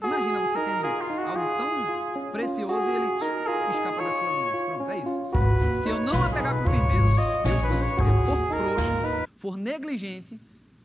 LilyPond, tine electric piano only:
\new Staff \with { instrumentName = "Tine electric piano" } { \time 5/8 \key gis \dorian \tempo 4 = 113 fis'4 dis'8 eis'8 dis'8 | eis'4 eis'8 cis'8 eis'8 | fis'4 dis'8 eis'8 dis'8 | eis'4 eis'8 cis'8 eis'8 |
fis'4 dis'8 eis'8 dis'8 | eis'4 eis'8 cis'8 eis'8 | fis'4 dis'8 eis'8 dis'8 | }